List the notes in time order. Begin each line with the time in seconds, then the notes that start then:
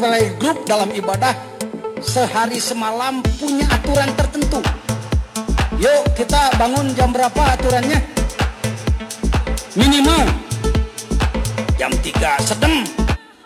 Already playing: G4 C5 A5
0.09 A1
0.20 A4, closed hi-hat, mid tom, percussion blips
0.56 percussion blips
0.67 G1, closed hi-hat
0.80 A3, closed hi-hat
0.90 percussion blips
1.03 A4
1.14 closed hi-hat, mid tom
1.27 percussion blips
1.61 A3, closed hi-hat, percussion blips
1.73 A1
1.84 A4
1.97 A1, percussion blips
2.07 closed hi-hat, mid tom
2.31 percussion blips
2.44 A3
2.54 G1, closed hi-hat
2.67 closed hi-hat, percussion blips
3.24 A3, kick, crash, shaker
3.47 closed hi-hat, shaker
3.61 A1, shaker
3.72 A3, kick, clap, shaker
3.84 A1, percussion blips
3.95 closed hi-hat, mid tom, shaker
4.08 A3, percussion blips, shaker
4.18 kick, shaker
4.42 G1, closed hi-hat, percussion blips, shaker
4.54 A3, closed hi-hat, shaker
4.65 kick, clap, shaker
4.89 A3, closed hi-hat, mid tom, percussion blips, shaker
5.02 shaker
5.12 kick, shaker
5.36 A3, closed hi-hat, shaker
5.48 A1, shaker
5.59 kick, clap, shaker
5.72 A1 A3
5.82 closed hi-hat, shaker
5.95 shaker
6.06 kick, shaker
6.19 A3
6.29 G1, closed hi-hat, shaker
6.42 closed hi-hat, shaker
6.53 A3, kick, clap, shaker
6.76 closed hi-hat, mid tom, shaker
6.89 closed hi-hat, shaker
7.00 A3, kick, shaker
7.23 closed hi-hat, shaker
7.36 A1 A3, shaker
7.46 kick, clap, shaker
7.59 A1, percussion blips
7.70 closed hi-hat, mid tom, shaker
7.83 A3, percussion blips, shaker
7.93 kick, shaker
8.17 G1 A3, closed hi-hat, percussion blips, shaker
8.30 closed hi-hat, shaker
8.40 kick, clap, shaker
8.64 A3, closed hi-hat, mid tom, percussion blips, shaker
8.77 shaker
8.87 kick, shaker
9.00 A3
9.10 closed hi-hat, shaker
9.23 A1, shaker
9.34 kick, clap, shaker
9.47 A1 A3, percussion blips
9.58 closed hi-hat, shaker
9.71 shaker
9.81 A3, kick, shaker
10.04 C2 A4, closed hi-hat, shaker
10.17 G1 A3, closed hi-hat, shaker
10.28 E4, kick, clap, shaker
10.51 closed hi-hat, mid tom, shaker
10.64 A1 A4, closed hi-hat, shaker
10.75 A3, kick, shaker
10.98 closed hi-hat, shaker
11.11 A1, shaker
11.21 kick, clap, shaker
11.34 A1 A3, percussion blips
11.45 closed hi-hat, mid tom, shaker
11.58 A3, percussion blips, shaker
11.68 kick, shaker
11.92 G1, closed hi-hat, percussion blips, shaker
12.05 closed hi-hat, shaker
12.15 A3, kick, clap, shaker
12.39 A3, closed hi-hat, mid tom, percussion blips, shaker
12.52 shaker
12.62 kick, shaker
12.86 closed hi-hat, shaker
12.98 A1 A3, shaker
13.09 kick, clap, shaker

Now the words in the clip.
playgroup dalam ibadah sehari semalam punya aturan tertentu. Yuk kita bangun jam berapa aturannya? minimal jam 3 sedang